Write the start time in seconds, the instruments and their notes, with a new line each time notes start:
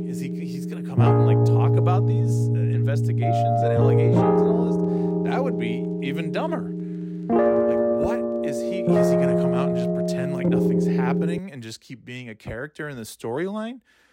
Already playing: tine electric piano F3 D#4 G4 G#4
0.97 tine electric piano A#2 A#3
1.03 tine electric piano D4 G#4
3.22 vibraphone D5 F5
3.62 vibraphone A#4 D5
3.76 tine electric piano A#2 A#3 D4, vibraphone A#4
3.81 tine electric piano G#4
4.01 vibraphone F4 G#4
4.13 tine electric piano F3 D#4
4.19 tine electric piano G4 G#4
7.30 tine electric piano A#3 F4
7.36 tine electric piano G#4 D5
8.87 tine electric piano F3 F4
8.93 tine electric piano G#4 D#5
10.45 tine electric piano F3 D#4
10.51 tine electric piano G4 G#4